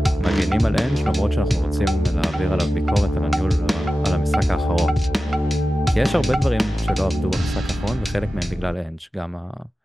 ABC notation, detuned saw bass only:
X:1
M:4/4
L:1/8
Q:"Swing 16ths" 1/4=165
K:Cmix
V:1 name="Detuned saw bass" clef=bass
D,,6 D,,2 | D,,2 D,,6 | D,,6 D,,2 | D,,2 D,,6 |
A,,,3 z A,,,2 D,,2 | D,,,8 |]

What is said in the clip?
מגנים על אנג' למרות שאנחנו רוצים להעביר עליו ביקורת על הניהול, על המשחק האחרון. כי יש הרבה דברים שלא עבדו במשחק האחרון, וחלק מהם בגלל אנג', גם